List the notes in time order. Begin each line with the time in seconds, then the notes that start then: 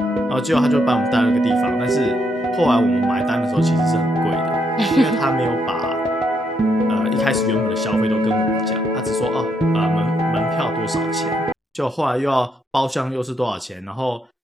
Already playing: G#4 B4 B5
0.00 E5
0.16 B4
0.53 B3 B4 D#5
0.75 C#5
0.92 G5
1.13 B3
1.30 B4
1.50 F#5
1.67 F#4
1.89 G4
2.06 F#4
2.44 F#5
2.65 B3
3.03 G5
3.21 D#5
3.56 E3 E4 G#4 B4
3.79 F#5
4.16 G5
4.33 E5
4.54 G5
4.91 E4
5.29 G5
5.46 B4
5.83 E5
6.05 E5
6.22 F#5
6.59 A3 A4 C#5
6.80 B4
7.18 C#5
7.35 A4
7.56 D#5
7.93 A3
8.31 F#5
8.48 E4
8.85 A4
9.06 A4
9.23 B4
9.61 E3 E4 G#4 B4
9.82 F#5
10.19 G5
10.36 E5
10.94 E4
11.32 G5
11.48 B4